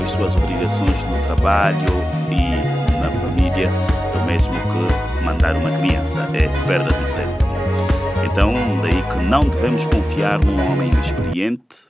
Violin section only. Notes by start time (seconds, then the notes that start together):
Already playing: D#4 C#5 F#5
0.37 B3 G#4 F5
1.37 A#3 F#4 D#5
2.38 B3 G#4 F5
3.38 D#4 C#5 F#5
4.39 D#4 B4 F#5
5.39 C#4 A#4 F5
6.39 B3 G#4 D#5
7.40 A#3 G#4 C#5
8.41 G#3 F#4 B4
9.42 D#4 A#4
10.41 G#3 F4 B4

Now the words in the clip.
as suas obrigações no trabalho e na família é o mesmo que mandar uma criança, é perda de tempo. Então, daí que não devemos confiar num homem inexperiente